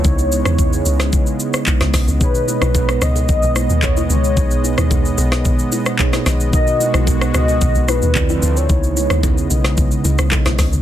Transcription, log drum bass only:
X:1
M:4/4
L:1/16
Q:1/4=111
K:B
V:1 name="Log drum bass" clef=bass
C,,3 E,,3 C,,2 z4 z C,, B,,, C,, | z3 B,,,3 C,,2 B,,, B,,,2 D,,3 C,,2 | B,,,3 D,,3 B,,,2 z6 B,,,2 | z3 B,,,3 C,,2 B,,, B,,,2 D,,3 =D,,2 |
C,,3 D,,3 B,,,2 B,,, z C,, C,, z B,,, C,, C,, |]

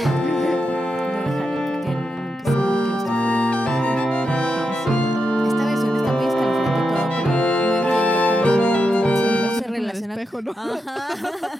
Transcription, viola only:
X:1
M:4/4
L:1/8
Q:1/4=100
K:Gdor
V:1 name="Viola"
C2 C2 D2 C2 | B,2 B,2 C2 C2 | A,4 C4 | C2 C2 B,2 B,2 |]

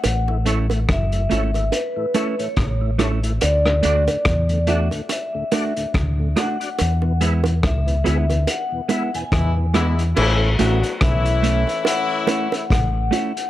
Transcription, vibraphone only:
X:1
M:4/4
L:1/16
Q:"Swing 16ths" 1/4=71
K:A
V:1 name="Vibraphone"
f2 z2 e4 B3 c3 z2 | d6 e2 e4 z2 f2- | f2 z2 e4 f3 g3 z2 | z4 e4 f4 f4 |]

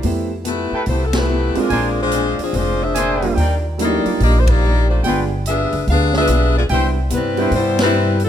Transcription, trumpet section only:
X:1
M:4/4
L:1/8
Q:"Swing" 1/4=144
K:C
V:1 name="Trumpet section"
z3 [EABg] z4 | [D_Bc_a] z4 z [DBca]2 | [_E_Bdg] z6 z | [F_ABg] z6 z |
[EBcg] z2 [EBcg]3 z2 |]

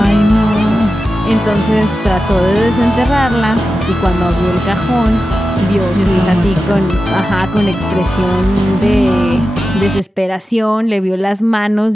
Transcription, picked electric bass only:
X:1
M:4/4
L:1/8
Q:1/4=120
K:Emix
V:1 name="Picked electric bass" clef=bass
A,,, A,,, A,,, F,,, A,,, A,,, ^D,,2 | E,,, E,,, E,,, E,,, E,,, D,, E,,, E,,, | E,,, E,,, E,,, D,, E,,, E,,, G,,,2 | [K:Amix] A,,, A,,, D,,2 A,, A,,, A,,, E,, |
G,,, G,,, G,,, G,,, G,,, G,,, G,,, G,,, |]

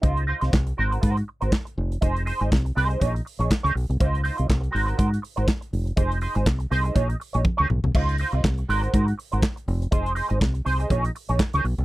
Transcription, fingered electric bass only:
X:1
M:4/4
L:1/16
Q:"Swing 16ths" 1/4=122
K:Db
V:1 name="Fingered electric bass" clef=bass
D,,3 C,, C,,2 A,,,2 A,,2 z A,,, z2 F,,,2 | F,,,3 A,,, C,,2 C,,2 B,,,2 z B,,, z D,, _C,, =C,, | D,,3 C,, C,,2 A,,,2 A,,2 z A,,, z2 F,,,2 | F,,,3 A,,, C,,2 C,,2 B,,,2 z B,,, z D,, _C,, =C,, |
D,,3 C,, C,,2 A,,,2 A,,2 z A,,, z2 F,,,2 | F,,,3 A,,, C,,2 C,,2 B,,,2 z B,,, z D,, _C,, =C,, |]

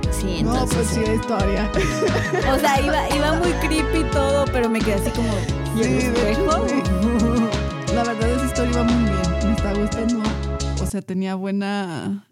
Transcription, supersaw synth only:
X:1
M:4/4
L:1/8
Q:1/4=88
K:C#m
V:1 name="Supersaw synth"
z2 B2 d3 c- | c z B A4 z | z2 c2 d3 c | e e6 z |]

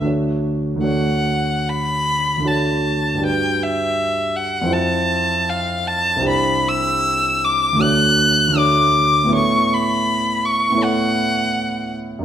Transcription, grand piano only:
X:1
M:4/4
L:1/8
Q:1/4=79
K:Dmix
V:1 name="Grand piano"
[D,,A,DF^c]2 [D,,A,DFc]4 [D,,A,DFc]2 | [G,,G,DFB]4 [=F,,CE=Fc]4 | [K:A] [=C,,=CD=G=c]4 [D,,A,DF^c]2 [D,,A,DFc]2 | [A,,B,EAc]4 [A,,B,EAc]4 |]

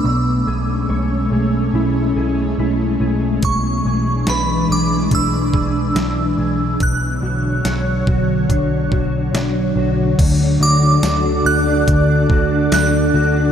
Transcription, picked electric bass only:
X:1
M:4/4
L:1/8
Q:1/4=71
K:Dlyd
V:1 name="Picked electric bass" clef=bass
B,,, B,,, B,,, B,,, B,,, B,,, B,,, B,,, | B,,, B,,, B,,, B,,, B,,, B,,, B,,, B,,, | B,,, B,,, B,,, B,,, B,,, B,,, B,,, B,,, | D,, D,, D,, D,, D,, D,, D,, D,, |]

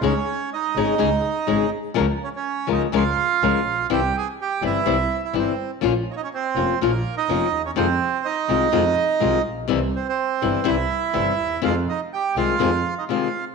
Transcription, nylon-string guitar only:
X:1
M:4/4
L:1/8
Q:1/4=124
K:Fm
V:1 name="Nylon-string guitar" clef=bass
[D,A,DEA] z2 [D,A,DEA] [D,A,DEA] z [D,A,DEA] z | [D,F,A,DFB] z2 [D,F,A,DFB] [D,F,A,DFB] z [D,F,A,DFB] z | [C,=E,G,C=E] z2 [C,E,G,CE] [C,E,G,CE] z [C,E,G,CE] z | [F,B,DF] z2 [F,B,DF] [F,B,DF] z [F,B,DF] z |
[C,E,A,CF] z2 [C,E,A,CF] [C,E,A,CF] z [C,E,A,CF] z | [C,=E,G,C=E] z2 [C,E,G,CE] [C,E,G,CE] z [C,E,G,CE] z | [C,E,A,CF] z2 [C,E,A,CF] [C,E,A,CF] z [C,E,A,CF] z |]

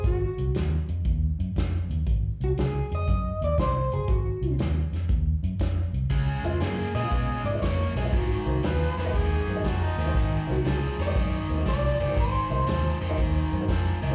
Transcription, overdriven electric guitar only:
X:1
M:4/4
L:1/8
Q:"Swing" 1/4=119
K:Abmix
V:1 name="Overdriven electric guitar" clef=bass
z8 | z8 | z8 | [D,A,]2 [D,B,] [D,A,] [D,A,]2 [D,B,] [D,A,] |
[A,,E,]2 [A,,F,] [A,,E,] [A,,E,]2 [A,,F,] [A,,E,] | [A,,E,]2 [A,,F,] [A,,E,] [A,,E,]2 [A,,F,] [A,,E,] | [A,,E,]2 [A,,F,] [A,,E,] [A,,E,]2 [A,,F,] [A,,E,] |]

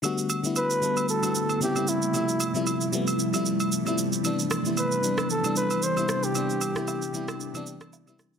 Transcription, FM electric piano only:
X:1
M:4/4
L:1/16
Q:"Swing 16ths" 1/4=114
K:Clyd
V:1 name="FM electric piano" clef=bass
[D,G,A,B,F]2 z [D,G,A,B,E]2 z [D,G,A,B,A]2 z [D,G,A,B,F]3 [_D,G,_B,CE] [D,G,B,CE]2 z | [C,=F,G,A,E]2 z [C,F,G,A,E]2 z [C,F,G,A,B,]2 z [C,F,G,A,E]3 z [C,F,G,A,E]2 z | [C,E,G,B,D]2 z [C,E,G,B,E]2 z [C,E,G,B,D]2 z [C,E,G,B,D]3 z [C,E,G,B,E]2 z | [C,E,G,B,D]2 z [C,E,G,B,E]2 z [C,E,G,B,E]2 z [C,E,G,B,D]3 z [C,E,G,B,E]2 z |]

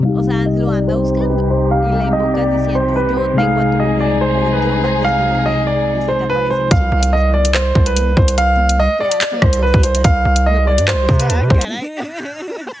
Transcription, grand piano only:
X:1
M:4/4
L:1/16
Q:1/4=144
K:Cm
V:1 name="Grand piano"
f4 e2 d2 c3 =B3 c2 | f4 e2 d4 c2 =B2 c2 | f4 e2 d2 c3 =B3 c2 | f4 e2 d4 c2 =B2 c2 |
f4 e2 d2 c3 =B3 c2 | f4 e2 d4 c2 =B2 c2 | f4 e2 d2 c3 =B3 c2 |]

